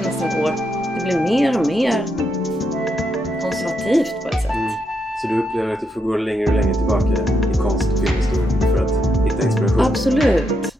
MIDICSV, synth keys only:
0, 0, Header, 1, 2, 480
1, 0, Start_track
1, 0, Tempo, 535714
1, 33, Time_signature, 4, 2, 24, 8
1, 9586, End_track
2, 0, Start_track
2, 0, Title_t, "Synth keys"
2, 0, Program_c, 0, 88
2, 0, Control_c, 0, 64, 127
2, 0, Note_on_c, 0, 55, 71
2, 0, Note_on_c, 0, 60, 63
2, 0, Note_on_c, 0, 64, 64
2, 0, Note_on_c, 0, 69, 77
2, 33, Note_off_c, 0, 55, 0
2, 33, Note_on_c, 0, 55, 92
2, 38, Note_off_c, 0, 60, 0
2, 38, Note_on_c, 0, 60, 82
2, 42, Note_off_c, 0, 64, 0
2, 42, Note_on_c, 0, 64, 84
2, 46, Note_off_c, 0, 69, 0
2, 46, Note_on_c, 0, 69, 99
2, 329, Note_off_c, 0, 55, 0
2, 331, Note_off_c, 0, 60, 0
2, 333, Note_off_c, 0, 64, 0
2, 335, Note_off_c, 0, 69, 0
2, 413, Note_on_c, 0, 55, 69
2, 417, Note_on_c, 0, 60, 63
2, 421, Note_on_c, 0, 64, 65
2, 425, Note_on_c, 0, 69, 77
2, 1173, Note_off_c, 0, 55, 0
2, 1175, Note_off_c, 0, 60, 0
2, 1177, Note_off_c, 0, 64, 0
2, 1179, Note_off_c, 0, 69, 0
2, 1486, Control_c, 0, 64, 0
2, 1636, Control_c, 0, 64, 127
2, 1714, Note_on_c, 0, 53, 78
2, 1718, Note_on_c, 0, 61, 71
2, 1722, Note_on_c, 0, 63, 74
2, 1727, Note_on_c, 0, 67, 87
2, 1913, Note_off_c, 0, 53, 0
2, 1915, Note_off_c, 0, 61, 0
2, 1917, Note_off_c, 0, 63, 0
2, 1920, Note_off_c, 0, 67, 0
2, 1955, Note_on_c, 0, 54, 111
2, 1960, Note_on_c, 0, 60, 97
2, 1963, Control_c, 0, 64, 0
2, 1964, Note_on_c, 0, 62, 99
2, 1968, Note_on_c, 0, 69, 125
2, 2147, Control_c, 0, 64, 127
2, 2250, Note_off_c, 0, 54, 0
2, 2252, Note_off_c, 0, 60, 0
2, 2254, Note_off_c, 0, 62, 0
2, 2256, Note_off_c, 0, 69, 0
2, 2335, Note_on_c, 0, 52, 60
2, 2338, Note_on_c, 0, 60, 67
2, 2343, Note_on_c, 0, 62, 66
2, 2347, Note_on_c, 0, 72, 79
2, 2382, Note_off_c, 0, 52, 0
2, 2392, Note_on_c, 0, 54, 73
2, 3096, Note_off_c, 0, 60, 0
2, 3098, Note_off_c, 0, 62, 0
2, 3100, Note_off_c, 0, 72, 0
2, 3123, Note_off_c, 0, 54, 0
2, 3884, Control_c, 0, 64, 0
2, 5795, Note_on_c, 0, 55, 123
2, 5797, Note_on_c, 0, 57, 109
2, 5801, Note_on_c, 0, 60, 110
2, 5804, Note_on_c, 0, 64, 108
2, 5807, Note_on_c, 0, 69, 127
2, 5964, Control_c, 0, 64, 127
2, 6385, Note_off_c, 0, 55, 0
2, 6387, Note_off_c, 0, 57, 0
2, 6389, Note_off_c, 0, 60, 0
2, 6390, Note_off_c, 0, 64, 0
2, 6392, Note_off_c, 0, 69, 0
2, 6515, Note_on_c, 0, 55, 92
2, 6518, Note_on_c, 0, 57, 79
2, 6521, Note_on_c, 0, 59, 69
2, 6523, Note_on_c, 0, 64, 83
2, 6527, Note_on_c, 0, 66, 98
2, 6578, Note_on_c, 0, 60, 85
2, 6584, Note_off_c, 0, 59, 0
2, 7290, Note_off_c, 0, 55, 0
2, 7291, Note_off_c, 0, 57, 0
2, 7294, Note_off_c, 0, 64, 0
2, 7296, Note_off_c, 0, 66, 0
2, 7321, Note_off_c, 0, 60, 0
2, 7715, Note_on_c, 0, 55, 119
2, 7717, Note_on_c, 0, 57, 109
2, 7721, Note_on_c, 0, 60, 110
2, 7724, Note_on_c, 0, 64, 111
2, 7727, Note_on_c, 0, 69, 127
2, 8306, Note_off_c, 0, 55, 0
2, 8307, Note_off_c, 0, 57, 0
2, 8308, Note_off_c, 0, 60, 0
2, 8310, Note_off_c, 0, 64, 0
2, 8312, Note_off_c, 0, 69, 0
2, 8434, Note_on_c, 0, 55, 94
2, 8438, Note_on_c, 0, 57, 84
2, 8440, Note_on_c, 0, 60, 85
2, 8444, Note_on_c, 0, 64, 84
2, 8447, Note_on_c, 0, 67, 77
2, 8504, Note_on_c, 0, 69, 97
2, 8507, Note_off_c, 0, 67, 0
2, 8709, Note_off_c, 0, 69, 0
2, 8820, Note_on_c, 0, 72, 70
2, 8825, Note_on_c, 0, 69, 62
2, 8912, Note_off_c, 0, 72, 0
2, 8915, Note_off_c, 0, 69, 0
2, 8921, Note_on_c, 0, 74, 72
2, 8926, Note_on_c, 0, 71, 62
2, 9049, Note_off_c, 0, 74, 0
2, 9052, Note_off_c, 0, 71, 0
2, 9060, Note_on_c, 0, 76, 68
2, 9066, Note_on_c, 0, 72, 57
2, 9154, Note_off_c, 0, 55, 0
2, 9156, Note_off_c, 0, 57, 0
2, 9157, Note_off_c, 0, 60, 0
2, 9159, Note_off_c, 0, 64, 0
2, 9165, Control_c, 0, 64, 0
2, 9285, Note_off_c, 0, 76, 0
2, 9288, Note_off_c, 0, 72, 0
2, 9330, Control_c, 0, 64, 127
2, 9395, Note_on_c, 0, 55, 95
2, 9399, Note_on_c, 0, 61, 87
2, 9401, Note_on_c, 0, 63, 86
2, 9404, Note_on_c, 0, 65, 87
2, 9408, Note_on_c, 0, 70, 106
2, 9586, Note_off_c, 0, 55, 0
2, 9586, Note_off_c, 0, 61, 0
2, 9586, Note_off_c, 0, 63, 0
2, 9586, Note_off_c, 0, 65, 0
2, 9586, Note_off_c, 0, 70, 0
2, 9586, End_track
0, 0, End_of_file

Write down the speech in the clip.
nästan går, det blir mer och mer konservativt på ett sätt. Mm. Så du upplever att du får gå längre och längre tillbaka i konst och filmhistorien för att hitta inspiration? Absolut.